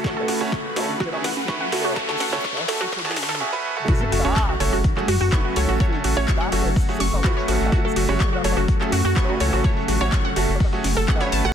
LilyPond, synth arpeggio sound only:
\new Staff \with { instrumentName = "Synth arpeggio sound" } { \time 4/4 \key fis \minor \tempo 4 = 125 fis'16 a'16 fis'16 fis''16 cis'''16 r16 fis'16 r16 fis'16 r16 fis''16 r16 cis'''16 fis''16 fis'16 fis'16 | a''16 a''16 fis''16 a'16 cis'''16 r16 a'16 fis'16 r16 a''16 r16 a'16 r4 | fis'16 a'16 fis'16 fis'16 cis'''16 fis'16 cis''16 fis'16 r16 a'16 fis'16 fis'16 cis'''16 fis'16 cis''16 fis'16 | cis''16 r16 fis'16 cis''16 cis'''16 fis''16 fis'16 r8. cis'''16 r16 fis'16 cis''16 fis'16 r16 |
fis'16 a'16 fis'16 fis'16 cis'''16 fis'16 cis''16 fis'16 r16 a'16 fis'16 fis'16 cis'''16 fis'16 cis''16 fis'16 | cis''16 r16 fis'16 cis''16 cis'''16 fis''16 fis'16 r4 a'16 fis''16 cis''16 a''16 fis''16 | }